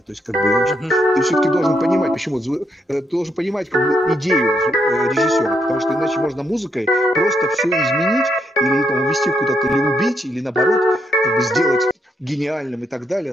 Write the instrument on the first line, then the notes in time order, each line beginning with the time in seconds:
tonewheel organ
0.34 G4 B4
0.90 F#4 A4
1.33 D4 F#4
1.62 C#4 E4
3.74 F#4 A4
4.30 A4 C#5
4.74 G#4 B4
5.17 E4 A4
5.45 E4 G4
6.87 F#4 B4
7.15 A4 C#5
7.59 B4 D5
7.72 C#5 E5
8.56 G#4 C#5
10.56 F#4 A4
11.13 A4 C#5
11.51 A#4
11.55 F#4 B4